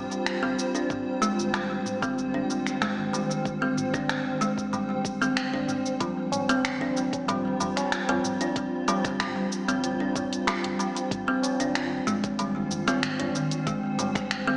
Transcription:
Already playing: kalimba G3, ambient pad G3 F4 C5 G5, singing bowl G3 G4
0.12 cabasa
0.26 finger snap, cabasa
0.43 sub bass G1, kalimba C4
0.59 cabasa
0.75 kalimba D4, cabasa
0.90 sub bass G#1, kick, mid tom, cabasa
1.22 kalimba G#3, cabasa
1.39 sub bass G#1, ambient pad D#3, cabasa
1.54 kalimba G3, finger snap, cabasa
1.86 mid tom, cabasa
2.02 sub bass G#1, kalimba C4, kick, cabasa
2.18 cabasa
2.34 kalimba D4
2.49 sub bass D#1, cabasa
2.67 finger snap, cabasa
2.82 kalimba G#3, finger snap, mid tom, cabasa
2.98 sub bass G#1
3.13 kalimba G3, cabasa
3.31 cabasa
3.45 sub bass G#1, kick, cabasa
3.62 kalimba C4
3.77 mid tom, cabasa
3.94 sub bass G#1, kalimba D4, finger snap, kick, cabasa
4.09 finger snap, cabasa
4.41 kalimba G#3, cabasa
4.58 sub bass G#1, kick, cabasa
4.73 kalimba G3, mid tom, cabasa
5.05 sub bass D#1, kick, cabasa
5.22 kalimba C4, cabasa
5.37 finger snap, cabasa
5.53 sub bass G#1, kalimba D4
5.68 mid tom, cabasa
5.86 cabasa
6.00 sub bass G1, singing bowl F3 F4, kalimba G3, ambient pad G3, kick, closed hi-hat, cabasa
6.25 ambient pad F4
6.32 closed hi-hat, mid tom, tabla na, cabasa
6.49 sub bass G1, kalimba C4, closed hi-hat, tabla tin, cabasa
6.65 finger snap, closed hi-hat, tabla na, cabasa
6.81 kalimba D4
6.97 cabasa
7.13 sub bass G1, kick, closed hi-hat, tabla tin, cabasa
7.28 kalimba G3, closed hi-hat, mid tom, tabla tin, cabasa
7.60 sub bass F1, kalimba G3, tabla ge, cabasa
7.77 finger snap, closed hi-hat, tabla na, cabasa
7.92 finger snap, closed hi-hat, cabasa
8.09 sub bass G1, kalimba C4, closed hi-hat, tabla na, tabla ge
8.24 mid tom, tabla tin, cabasa
8.41 kalimba D4, closed hi-hat, tabla na, cabasa
8.56 sub bass G1, kick, closed hi-hat, cabasa
8.88 kalimba G3, closed hi-hat, tabla na, cabasa
9.04 sub bass G1, finger snap, kick, closed hi-hat, cabasa
9.20 kalimba G3, finger snap, closed hi-hat, mid tom, cabasa
9.52 cabasa
9.68 sub bass G1, kalimba C4, closed hi-hat, tabla tin, cabasa
9.84 closed hi-hat, tabla tin, cabasa
10.00 kalimba D4
10.15 sub bass F1, kick, mid tom, tabla na, tabla tin, tabla ge, cabasa
10.33 closed hi-hat, cabasa
10.47 kalimba G3, finger snap, closed hi-hat, cabasa
10.64 sub bass G1, closed hi-hat
10.79 kalimba G3, cabasa
10.96 closed hi-hat, cabasa
11.11 sub bass G#1, kick, closed hi-hat, mid tom, cabasa
11.28 ambient pad D#3, kalimba C4
11.43 closed hi-hat, tabla na, cabasa
11.60 sub bass G#1, kalimba D4, closed hi-hat, tabla tin, cabasa
11.75 finger snap, closed hi-hat, tabla na, cabasa
11.96 ambient pad C5
12.07 kalimba G#3, mid tom, cabasa
12.24 sub bass G#1, kick, closed hi-hat, tabla tin, cabasa
12.39 kalimba G3, closed hi-hat, tabla tin, cabasa
12.58 ambient pad G5
12.71 sub bass D#1, tabla ge, cabasa
12.88 kalimba C4, finger snap, closed hi-hat, tabla na, cabasa
13.03 finger snap, closed hi-hat, mid tom, cabasa
13.19 sub bass G#1, kalimba D4, closed hi-hat, tabla na, tabla ge
13.35 tabla tin, cabasa
13.51 closed hi-hat, tabla na, cabasa
13.67 sub bass G#1, kalimba G#3, kick, closed hi-hat, cabasa
13.99 kalimba G3, closed hi-hat, mid tom, tabla na, cabasa
14.15 sub bass G#1, finger snap, kick, closed hi-hat, tabla tin, cabasa
14.31 finger snap, closed hi-hat, cabasa
14.47 kalimba C4

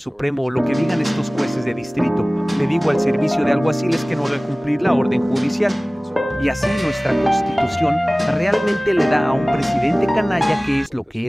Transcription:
0.56 grand piano C3 A#3 D4 D#4, brush sweep, kick
0.73 snare
0.89 snare
1.04 snare, hi-hat pedal
1.35 grand piano C4 D#4 F4, snare
1.99 grand piano F2 F3 G#3 D#4, brush sweep, kick
2.48 snare, hi-hat pedal
2.72 grand piano F4
2.81 grand piano G#4, snare
2.93 grand piano G#3 C4 F4 C5
3.07 grand piano D5
3.18 grand piano D#5
3.31 grand piano F5
3.43 grand piano C3 A#3 D4 D#4, brush sweep, kick
3.91 snare, hi-hat pedal
4.25 snare
4.85 grand piano G2 F3 G#3 B3, brush sweep, kick
5.35 snare, hi-hat pedal
5.68 snare
6.16 grand piano C5
6.30 upright bass C2, brush sweep, kick
6.63 grand piano D5, kick, ride
6.77 hi-hat pedal
7.09 grand piano G3 A#3 D4 D#4
7.26 grand piano G5
7.39 upright bass D#2
7.56 upright bass F#2, grand piano F5
7.72 upright bass F2, brush sweep, kick
8.08 grand piano D#5
8.19 snare, hi-hat pedal
8.52 grand piano C5, snare
8.66 upright bass D2, snare, hi-hat pedal
8.97 grand piano A#3 C4 D#4 G4 D#5, snare
9.14 upright bass C2, brush sweep, kick
9.48 grand piano F5
9.62 snare, hi-hat pedal
9.92 grand piano A#3 D4 D#4 G4
10.08 grand piano A#5
10.41 grand piano G#5, snare, ride
10.55 upright bass C2, brush sweep

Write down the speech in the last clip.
Supremo o lo que digan estos jueces de distrito, le digo al Servicio de Alguaciles que no haga cumplir la orden judicial. Y así nuestra Constitución realmente le da a un presidente canalla, que es lo que